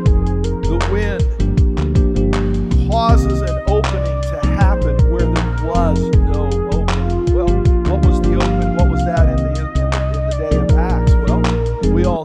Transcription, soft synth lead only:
X:1
M:4/4
L:1/8
Q:"Swing 16ths" 1/4=79
K:Fdor
V:1 name="Soft synth lead"
A B3 z4 | e2 d2 c B3 | A2 F4 f2 | e3 d B3 A |]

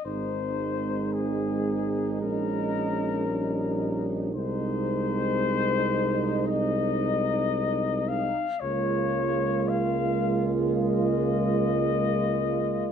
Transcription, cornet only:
X:1
M:4/4
L:1/16
Q:1/4=56
K:Ab
V:1 name="Cornet"
c4 A4 B6- B z | c8 e6 f2 | d4 f3 z e8 |]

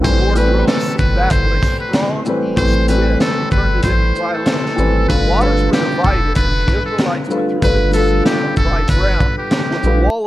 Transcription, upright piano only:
X:1
M:4/4
L:1/8
Q:"Swing 16ths" 1/4=95
K:Am
V:1 name="Upright piano"
[A,,E,G,CB] [A,,E,G,B,CB]3 z3 [A,,E,G,CB] | [A,,E,G,CB] [A,,E,G,CB]3 z3 [A,,E,G,CB] | [G,,D,A,FB] [G,,D,A,FB]3 z3 [G,,D,A,FB] | [G,,D,A,FB] [G,,D,A,FA]3 z3 [G,,D,A,FB] |]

